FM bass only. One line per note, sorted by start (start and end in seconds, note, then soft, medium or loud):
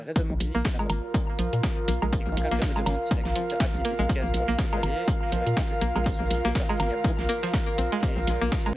0.30 0.38 A#1 loud
0.40 0.51 A#1 loud
0.55 0.63 A#1 medium
0.90 1.00 G#1 loud
1.39 1.50 A#1 medium
1.53 1.61 A#2 medium
1.88 1.99 A#1 loud
2.02 2.20 A#1 loud
2.27 2.35 A#1 loud
2.37 2.48 A#1 loud
2.51 2.59 A#1 medium
2.86 2.97 G#1 loud
3.25 3.33 A#1 medium
3.74 3.82 A#1 medium
3.99 4.07 A#1 medium
4.23 4.31 A#1 loud
4.34 4.45 A#1 loud
4.48 4.56 A#1 medium
4.83 4.94 G#1 loud
5.32 5.43 A#1 medium
5.46 5.54 A#2 medium
5.81 5.92 A#1 loud
5.96 6.14 A#1 loud
6.20 6.28 A#1 loud
6.30 6.41 A#1 loud
6.45 6.53 A#1 medium
6.80 6.91 G#1 loud
7.19 7.27 A#1 medium
7.78 7.89 A#1 medium
8.17 8.25 A#1 loud
8.27 8.38 A#1 loud
8.42 8.49 A#1 medium